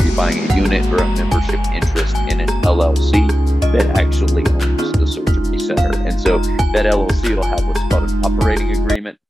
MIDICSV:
0, 0, Header, 1, 7, 480
1, 0, Start_track
1, 0, Time_signature, 4, 2, 24, 8
1, 0, Tempo, 659341
1, 6519, End_track
2, 0, Start_track
2, 0, Title_t, "Synth bell"
2, 0, Program_c, 0, 98
2, 365, Note_on_c, 0, 78, 85
2, 454, Note_off_c, 0, 78, 0
2, 718, Note_on_c, 0, 82, 78
2, 818, Note_off_c, 0, 82, 0
2, 957, Note_on_c, 0, 80, 105
2, 1302, Note_off_c, 0, 80, 0
2, 1564, Note_on_c, 0, 80, 79
2, 1654, Note_off_c, 0, 80, 0
2, 1805, Note_on_c, 0, 82, 69
2, 1894, Note_off_c, 0, 82, 0
2, 2284, Note_on_c, 0, 80, 77
2, 2374, Note_off_c, 0, 80, 0
2, 2637, Note_on_c, 0, 75, 79
2, 2738, Note_off_c, 0, 75, 0
2, 4205, Note_on_c, 0, 77, 86
2, 4294, Note_off_c, 0, 77, 0
2, 4558, Note_on_c, 0, 82, 81
2, 4658, Note_off_c, 0, 82, 0
2, 4797, Note_on_c, 0, 80, 102
2, 5142, Note_off_c, 0, 80, 0
2, 5405, Note_on_c, 0, 80, 77
2, 5494, Note_off_c, 0, 80, 0
2, 5644, Note_on_c, 0, 82, 66
2, 5734, Note_off_c, 0, 82, 0
2, 6125, Note_on_c, 0, 80, 78
2, 6214, Note_off_c, 0, 80, 0
2, 6478, Note_on_c, 0, 75, 79
2, 6519, Note_off_c, 0, 75, 0
2, 6519, End_track
3, 0, Start_track
3, 0, Title_t, "Marimba"
3, 0, Program_c, 1, 12
3, 0, Note_on_c, 1, 56, 92
3, 0, Note_on_c, 1, 58, 88
3, 0, Note_on_c, 1, 66, 107
3, 141, Note_off_c, 1, 56, 0
3, 142, Note_off_c, 1, 58, 0
3, 143, Note_off_c, 1, 66, 0
3, 362, Note_on_c, 1, 56, 78
3, 364, Note_on_c, 1, 58, 72
3, 367, Note_on_c, 1, 66, 85
3, 689, Note_off_c, 1, 56, 0
3, 690, Note_off_c, 1, 58, 0
3, 691, Note_off_c, 1, 66, 0
3, 715, Note_on_c, 1, 56, 76
3, 717, Note_on_c, 1, 58, 72
3, 719, Note_on_c, 1, 66, 82
3, 938, Note_off_c, 1, 56, 0
3, 939, Note_off_c, 1, 58, 0
3, 940, Note_off_c, 1, 66, 0
3, 1915, Note_on_c, 1, 61, 98
3, 1918, Note_on_c, 1, 63, 86
3, 1919, Note_on_c, 1, 65, 101
3, 2253, Note_off_c, 1, 61, 0
3, 2254, Note_off_c, 1, 63, 0
3, 2255, Note_off_c, 1, 65, 0
3, 2282, Note_on_c, 1, 61, 79
3, 2284, Note_on_c, 1, 63, 71
3, 2286, Note_on_c, 1, 65, 85
3, 2416, Note_off_c, 1, 61, 0
3, 2417, Note_off_c, 1, 63, 0
3, 2418, Note_off_c, 1, 65, 0
3, 2635, Note_on_c, 1, 61, 75
3, 2637, Note_on_c, 1, 63, 70
3, 2639, Note_on_c, 1, 65, 85
3, 2781, Note_off_c, 1, 61, 0
3, 2782, Note_off_c, 1, 63, 0
3, 2783, Note_off_c, 1, 65, 0
3, 2874, Note_on_c, 1, 61, 97
3, 2877, Note_on_c, 1, 63, 86
3, 2879, Note_on_c, 1, 65, 102
3, 3212, Note_off_c, 1, 61, 0
3, 3214, Note_off_c, 1, 63, 0
3, 3215, Note_off_c, 1, 65, 0
3, 3243, Note_on_c, 1, 61, 77
3, 3245, Note_on_c, 1, 63, 68
3, 3247, Note_on_c, 1, 65, 83
3, 3376, Note_off_c, 1, 61, 0
3, 3377, Note_off_c, 1, 63, 0
3, 3378, Note_off_c, 1, 65, 0
3, 3482, Note_on_c, 1, 61, 78
3, 3484, Note_on_c, 1, 63, 68
3, 3487, Note_on_c, 1, 65, 83
3, 3616, Note_off_c, 1, 61, 0
3, 3617, Note_off_c, 1, 63, 0
3, 3618, Note_off_c, 1, 65, 0
3, 3835, Note_on_c, 1, 56, 94
3, 3837, Note_on_c, 1, 63, 88
3, 3839, Note_on_c, 1, 65, 104
3, 3981, Note_off_c, 1, 56, 0
3, 3982, Note_off_c, 1, 63, 0
3, 3983, Note_off_c, 1, 65, 0
3, 4201, Note_on_c, 1, 56, 76
3, 4204, Note_on_c, 1, 63, 68
3, 4206, Note_on_c, 1, 65, 85
3, 4529, Note_off_c, 1, 56, 0
3, 4530, Note_off_c, 1, 63, 0
3, 4531, Note_off_c, 1, 65, 0
3, 4554, Note_on_c, 1, 56, 78
3, 4557, Note_on_c, 1, 63, 71
3, 4559, Note_on_c, 1, 65, 89
3, 4778, Note_off_c, 1, 56, 0
3, 4779, Note_off_c, 1, 63, 0
3, 4780, Note_off_c, 1, 65, 0
3, 5755, Note_on_c, 1, 56, 97
3, 5757, Note_on_c, 1, 63, 85
3, 5759, Note_on_c, 1, 65, 108
3, 6093, Note_off_c, 1, 56, 0
3, 6094, Note_off_c, 1, 63, 0
3, 6095, Note_off_c, 1, 65, 0
3, 6122, Note_on_c, 1, 56, 77
3, 6124, Note_on_c, 1, 63, 72
3, 6126, Note_on_c, 1, 65, 85
3, 6256, Note_off_c, 1, 56, 0
3, 6257, Note_off_c, 1, 63, 0
3, 6258, Note_off_c, 1, 65, 0
3, 6475, Note_on_c, 1, 56, 76
3, 6477, Note_on_c, 1, 63, 68
3, 6479, Note_on_c, 1, 65, 85
3, 6519, Note_off_c, 1, 56, 0
3, 6519, Note_off_c, 1, 63, 0
3, 6519, Note_off_c, 1, 65, 0
3, 6519, End_track
4, 0, Start_track
4, 0, Title_t, "Analog synth pad"
4, 0, Program_c, 2, 89
4, 0, Note_on_c, 2, 56, 85
4, 0, Note_on_c, 2, 58, 80
4, 0, Note_on_c, 2, 66, 99
4, 1898, Note_off_c, 2, 56, 0
4, 1898, Note_off_c, 2, 58, 0
4, 1898, Note_off_c, 2, 66, 0
4, 1919, Note_on_c, 2, 51, 88
4, 1919, Note_on_c, 2, 61, 81
4, 1919, Note_on_c, 2, 63, 80
4, 1919, Note_on_c, 2, 65, 82
4, 1919, Note_on_c, 2, 68, 97
4, 3819, Note_off_c, 2, 51, 0
4, 3819, Note_off_c, 2, 61, 0
4, 3819, Note_off_c, 2, 68, 0
4, 3837, Note_on_c, 2, 56, 88
4, 6519, Note_off_c, 2, 56, 0
4, 6519, Note_off_c, 2, 63, 0
4, 6519, Note_off_c, 2, 65, 0
4, 6519, End_track
5, 0, Start_track
5, 0, Title_t, "Sub bass"
5, 0, Program_c, 3, 38
5, 0, Note_on_c, 3, 30, 105
5, 207, Note_off_c, 3, 30, 0
5, 362, Note_on_c, 3, 32, 96
5, 671, Note_off_c, 3, 32, 0
5, 717, Note_on_c, 3, 30, 107
5, 927, Note_off_c, 3, 30, 0
5, 959, Note_on_c, 3, 30, 114
5, 1279, Note_off_c, 3, 30, 0
5, 1326, Note_on_c, 3, 32, 89
5, 1633, Note_off_c, 3, 32, 0
5, 1677, Note_on_c, 3, 30, 96
5, 1887, Note_off_c, 3, 30, 0
5, 1918, Note_on_c, 3, 37, 105
5, 2608, Note_off_c, 3, 37, 0
5, 2637, Note_on_c, 3, 36, 93
5, 2847, Note_off_c, 3, 36, 0
5, 2879, Note_on_c, 3, 37, 104
5, 3199, Note_off_c, 3, 37, 0
5, 3246, Note_on_c, 3, 36, 100
5, 3455, Note_off_c, 3, 36, 0
5, 3597, Note_on_c, 3, 37, 93
5, 3708, Note_off_c, 3, 37, 0
5, 3837, Note_on_c, 3, 29, 103
5, 4047, Note_off_c, 3, 29, 0
5, 4202, Note_on_c, 3, 30, 92
5, 4511, Note_off_c, 3, 30, 0
5, 4557, Note_on_c, 3, 29, 100
5, 4767, Note_off_c, 3, 29, 0
5, 4799, Note_on_c, 3, 29, 112
5, 5119, Note_off_c, 3, 29, 0
5, 5166, Note_on_c, 3, 30, 89
5, 5473, Note_off_c, 3, 30, 0
5, 5517, Note_on_c, 3, 29, 96
5, 5727, Note_off_c, 3, 29, 0
5, 5758, Note_on_c, 3, 29, 105
5, 6448, Note_off_c, 3, 29, 0
5, 6477, Note_on_c, 3, 29, 97
5, 6519, Note_off_c, 3, 29, 0
5, 6519, End_track
6, 0, Start_track
6, 0, Title_t, "Downlifter"
6, 0, Program_c, 4, 103
6, 0, Note_on_c, 4, 60, 84
6, 3837, Note_off_c, 4, 60, 0
6, 6519, End_track
7, 0, Start_track
7, 0, Title_t, "Drums"
7, 0, Note_on_c, 9, 36, 120
7, 0, Note_on_c, 9, 49, 96
7, 0, Note_on_c, 9, 82, 70
7, 70, Note_off_c, 9, 36, 0
7, 70, Note_off_c, 9, 49, 0
7, 70, Note_off_c, 9, 82, 0
7, 122, Note_on_c, 9, 82, 60
7, 125, Note_off_c, 9, 82, 0
7, 125, Note_on_c, 9, 82, 46
7, 198, Note_off_c, 9, 82, 0
7, 235, Note_on_c, 9, 42, 78
7, 235, Note_on_c, 9, 82, 57
7, 237, Note_off_c, 9, 82, 0
7, 237, Note_on_c, 9, 82, 48
7, 307, Note_off_c, 9, 42, 0
7, 310, Note_off_c, 9, 82, 0
7, 362, Note_on_c, 9, 36, 92
7, 364, Note_on_c, 9, 82, 81
7, 435, Note_off_c, 9, 36, 0
7, 437, Note_off_c, 9, 82, 0
7, 476, Note_on_c, 9, 37, 87
7, 476, Note_on_c, 9, 82, 70
7, 548, Note_off_c, 9, 37, 0
7, 549, Note_off_c, 9, 82, 0
7, 603, Note_on_c, 9, 82, 52
7, 605, Note_off_c, 9, 82, 0
7, 605, Note_on_c, 9, 82, 45
7, 678, Note_off_c, 9, 82, 0
7, 715, Note_on_c, 9, 37, 87
7, 716, Note_on_c, 9, 42, 80
7, 716, Note_on_c, 9, 82, 54
7, 788, Note_off_c, 9, 37, 0
7, 789, Note_off_c, 9, 42, 0
7, 789, Note_off_c, 9, 82, 0
7, 843, Note_on_c, 9, 82, 78
7, 844, Note_off_c, 9, 82, 0
7, 844, Note_on_c, 9, 82, 84
7, 917, Note_off_c, 9, 82, 0
7, 958, Note_on_c, 9, 82, 79
7, 959, Note_off_c, 9, 82, 0
7, 959, Note_on_c, 9, 36, 96
7, 959, Note_on_c, 9, 82, 90
7, 1032, Note_off_c, 9, 36, 0
7, 1032, Note_off_c, 9, 82, 0
7, 1084, Note_on_c, 9, 82, 59
7, 1085, Note_off_c, 9, 82, 0
7, 1085, Note_on_c, 9, 37, 94
7, 1085, Note_on_c, 9, 82, 53
7, 1157, Note_off_c, 9, 37, 0
7, 1157, Note_off_c, 9, 82, 0
7, 1197, Note_on_c, 9, 42, 73
7, 1197, Note_on_c, 9, 82, 54
7, 1269, Note_off_c, 9, 42, 0
7, 1269, Note_off_c, 9, 82, 0
7, 1323, Note_on_c, 9, 82, 76
7, 1325, Note_on_c, 9, 37, 96
7, 1326, Note_off_c, 9, 82, 0
7, 1326, Note_on_c, 9, 36, 88
7, 1326, Note_on_c, 9, 82, 75
7, 1398, Note_off_c, 9, 37, 0
7, 1399, Note_off_c, 9, 36, 0
7, 1399, Note_off_c, 9, 82, 0
7, 1435, Note_on_c, 9, 82, 82
7, 1437, Note_on_c, 9, 39, 102
7, 1438, Note_off_c, 9, 82, 0
7, 1438, Note_on_c, 9, 82, 70
7, 1510, Note_off_c, 9, 39, 0
7, 1511, Note_off_c, 9, 82, 0
7, 1565, Note_on_c, 9, 82, 55
7, 1638, Note_off_c, 9, 82, 0
7, 1677, Note_on_c, 9, 42, 74
7, 1677, Note_on_c, 9, 82, 50
7, 1750, Note_off_c, 9, 42, 0
7, 1750, Note_off_c, 9, 82, 0
7, 1803, Note_on_c, 9, 82, 75
7, 1807, Note_off_c, 9, 82, 0
7, 1807, Note_on_c, 9, 37, 96
7, 1807, Note_on_c, 9, 82, 75
7, 1879, Note_off_c, 9, 82, 0
7, 1880, Note_off_c, 9, 37, 0
7, 1918, Note_on_c, 9, 36, 117
7, 1918, Note_on_c, 9, 82, 82
7, 1991, Note_off_c, 9, 36, 0
7, 1991, Note_off_c, 9, 82, 0
7, 2043, Note_on_c, 9, 82, 60
7, 2045, Note_off_c, 9, 82, 0
7, 2045, Note_on_c, 9, 82, 47
7, 2118, Note_off_c, 9, 82, 0
7, 2155, Note_on_c, 9, 42, 79
7, 2155, Note_on_c, 9, 82, 57
7, 2157, Note_off_c, 9, 82, 0
7, 2157, Note_on_c, 9, 82, 51
7, 2228, Note_off_c, 9, 42, 0
7, 2230, Note_off_c, 9, 82, 0
7, 2283, Note_on_c, 9, 36, 96
7, 2285, Note_on_c, 9, 82, 82
7, 2355, Note_off_c, 9, 36, 0
7, 2358, Note_off_c, 9, 82, 0
7, 2396, Note_on_c, 9, 37, 91
7, 2397, Note_on_c, 9, 82, 64
7, 2398, Note_off_c, 9, 82, 0
7, 2398, Note_on_c, 9, 82, 72
7, 2469, Note_off_c, 9, 37, 0
7, 2470, Note_off_c, 9, 82, 0
7, 2524, Note_on_c, 9, 82, 51
7, 2525, Note_off_c, 9, 82, 0
7, 2525, Note_on_c, 9, 82, 49
7, 2598, Note_off_c, 9, 82, 0
7, 2637, Note_on_c, 9, 42, 81
7, 2637, Note_on_c, 9, 82, 58
7, 2709, Note_off_c, 9, 42, 0
7, 2709, Note_off_c, 9, 82, 0
7, 2764, Note_on_c, 9, 82, 86
7, 2766, Note_on_c, 9, 37, 102
7, 2837, Note_off_c, 9, 82, 0
7, 2839, Note_off_c, 9, 37, 0
7, 2878, Note_on_c, 9, 82, 80
7, 2879, Note_off_c, 9, 82, 0
7, 2879, Note_on_c, 9, 36, 93
7, 2879, Note_on_c, 9, 82, 89
7, 2952, Note_off_c, 9, 36, 0
7, 2952, Note_off_c, 9, 82, 0
7, 3004, Note_on_c, 9, 82, 58
7, 3005, Note_off_c, 9, 82, 0
7, 3005, Note_on_c, 9, 82, 52
7, 3078, Note_off_c, 9, 82, 0
7, 3117, Note_on_c, 9, 42, 73
7, 3117, Note_on_c, 9, 82, 51
7, 3190, Note_off_c, 9, 42, 0
7, 3190, Note_off_c, 9, 82, 0
7, 3243, Note_on_c, 9, 82, 77
7, 3245, Note_on_c, 9, 37, 101
7, 3246, Note_off_c, 9, 82, 0
7, 3246, Note_on_c, 9, 36, 97
7, 3246, Note_on_c, 9, 82, 76
7, 3317, Note_off_c, 9, 37, 0
7, 3318, Note_off_c, 9, 82, 0
7, 3319, Note_off_c, 9, 36, 0
7, 3354, Note_on_c, 9, 82, 83
7, 3356, Note_on_c, 9, 39, 93
7, 3357, Note_off_c, 9, 82, 0
7, 3357, Note_on_c, 9, 82, 72
7, 3429, Note_off_c, 9, 39, 0
7, 3430, Note_off_c, 9, 82, 0
7, 3485, Note_on_c, 9, 65, 84
7, 3485, Note_on_c, 9, 82, 57
7, 3558, Note_off_c, 9, 65, 0
7, 3558, Note_off_c, 9, 82, 0
7, 3596, Note_on_c, 9, 42, 70
7, 3596, Note_on_c, 9, 82, 51
7, 3597, Note_on_c, 9, 36, 94
7, 3669, Note_off_c, 9, 42, 0
7, 3669, Note_off_c, 9, 82, 0
7, 3670, Note_off_c, 9, 36, 0
7, 3723, Note_on_c, 9, 82, 72
7, 3727, Note_off_c, 9, 82, 0
7, 3727, Note_on_c, 9, 82, 70
7, 3800, Note_off_c, 9, 82, 0
7, 3837, Note_on_c, 9, 82, 69
7, 3838, Note_off_c, 9, 82, 0
7, 3838, Note_on_c, 9, 36, 123
7, 3838, Note_on_c, 9, 82, 82
7, 3910, Note_off_c, 9, 36, 0
7, 3910, Note_off_c, 9, 82, 0
7, 3963, Note_on_c, 9, 82, 61
7, 3965, Note_off_c, 9, 82, 0
7, 3965, Note_on_c, 9, 82, 46
7, 4038, Note_off_c, 9, 82, 0
7, 4075, Note_on_c, 9, 42, 79
7, 4075, Note_on_c, 9, 82, 56
7, 4077, Note_off_c, 9, 82, 0
7, 4077, Note_on_c, 9, 82, 52
7, 4148, Note_off_c, 9, 42, 0
7, 4150, Note_off_c, 9, 82, 0
7, 4202, Note_on_c, 9, 36, 100
7, 4204, Note_on_c, 9, 82, 81
7, 4275, Note_off_c, 9, 36, 0
7, 4277, Note_off_c, 9, 82, 0
7, 4316, Note_on_c, 9, 37, 85
7, 4316, Note_on_c, 9, 82, 65
7, 4317, Note_off_c, 9, 82, 0
7, 4317, Note_on_c, 9, 82, 71
7, 4388, Note_off_c, 9, 37, 0
7, 4389, Note_off_c, 9, 82, 0
7, 4443, Note_on_c, 9, 82, 49
7, 4444, Note_off_c, 9, 82, 0
7, 4444, Note_on_c, 9, 82, 49
7, 4517, Note_off_c, 9, 82, 0
7, 4555, Note_on_c, 9, 37, 94
7, 4556, Note_on_c, 9, 42, 76
7, 4556, Note_on_c, 9, 82, 59
7, 4628, Note_off_c, 9, 37, 0
7, 4629, Note_off_c, 9, 42, 0
7, 4629, Note_off_c, 9, 82, 0
7, 4683, Note_on_c, 9, 82, 81
7, 4684, Note_off_c, 9, 82, 0
7, 4684, Note_on_c, 9, 82, 85
7, 4757, Note_off_c, 9, 82, 0
7, 4797, Note_on_c, 9, 82, 80
7, 4799, Note_off_c, 9, 82, 0
7, 4799, Note_on_c, 9, 36, 95
7, 4799, Note_on_c, 9, 82, 88
7, 4872, Note_off_c, 9, 36, 0
7, 4872, Note_off_c, 9, 82, 0
7, 4924, Note_on_c, 9, 37, 92
7, 4924, Note_on_c, 9, 82, 60
7, 4925, Note_off_c, 9, 82, 0
7, 4925, Note_on_c, 9, 82, 51
7, 4997, Note_off_c, 9, 37, 0
7, 4997, Note_off_c, 9, 82, 0
7, 5036, Note_on_c, 9, 42, 71
7, 5036, Note_on_c, 9, 82, 54
7, 5109, Note_off_c, 9, 42, 0
7, 5109, Note_off_c, 9, 82, 0
7, 5163, Note_on_c, 9, 82, 73
7, 5165, Note_on_c, 9, 37, 97
7, 5166, Note_off_c, 9, 82, 0
7, 5166, Note_on_c, 9, 36, 97
7, 5166, Note_on_c, 9, 82, 76
7, 5237, Note_off_c, 9, 37, 0
7, 5238, Note_off_c, 9, 36, 0
7, 5238, Note_off_c, 9, 82, 0
7, 5274, Note_on_c, 9, 82, 81
7, 5277, Note_off_c, 9, 82, 0
7, 5277, Note_on_c, 9, 39, 95
7, 5277, Note_on_c, 9, 82, 73
7, 5349, Note_off_c, 9, 39, 0
7, 5350, Note_off_c, 9, 82, 0
7, 5405, Note_on_c, 9, 82, 55
7, 5478, Note_off_c, 9, 82, 0
7, 5517, Note_on_c, 9, 42, 71
7, 5517, Note_on_c, 9, 82, 51
7, 5590, Note_off_c, 9, 42, 0
7, 5590, Note_off_c, 9, 82, 0
7, 5643, Note_on_c, 9, 82, 72
7, 5646, Note_off_c, 9, 82, 0
7, 5646, Note_on_c, 9, 82, 71
7, 5647, Note_on_c, 9, 37, 92
7, 5719, Note_off_c, 9, 37, 0
7, 5719, Note_off_c, 9, 82, 0
7, 5757, Note_on_c, 9, 82, 76
7, 5758, Note_on_c, 9, 36, 122
7, 5830, Note_off_c, 9, 36, 0
7, 5830, Note_off_c, 9, 82, 0
7, 5883, Note_on_c, 9, 82, 61
7, 5884, Note_off_c, 9, 82, 0
7, 5884, Note_on_c, 9, 82, 46
7, 5957, Note_off_c, 9, 82, 0
7, 5995, Note_on_c, 9, 42, 83
7, 5995, Note_on_c, 9, 82, 58
7, 5996, Note_off_c, 9, 82, 0
7, 5996, Note_on_c, 9, 82, 52
7, 6068, Note_off_c, 9, 42, 0
7, 6069, Note_off_c, 9, 82, 0
7, 6123, Note_on_c, 9, 36, 98
7, 6125, Note_on_c, 9, 82, 69
7, 6195, Note_off_c, 9, 36, 0
7, 6198, Note_off_c, 9, 82, 0
7, 6236, Note_on_c, 9, 37, 90
7, 6236, Note_on_c, 9, 82, 65
7, 6237, Note_off_c, 9, 82, 0
7, 6237, Note_on_c, 9, 82, 71
7, 6309, Note_off_c, 9, 37, 0
7, 6309, Note_off_c, 9, 82, 0
7, 6364, Note_on_c, 9, 82, 50
7, 6365, Note_off_c, 9, 82, 0
7, 6365, Note_on_c, 9, 82, 46
7, 6437, Note_off_c, 9, 82, 0
7, 6477, Note_on_c, 9, 42, 79
7, 6477, Note_on_c, 9, 82, 53
7, 6519, Note_off_c, 9, 42, 0
7, 6519, Note_off_c, 9, 82, 0
7, 6519, End_track
0, 0, End_of_file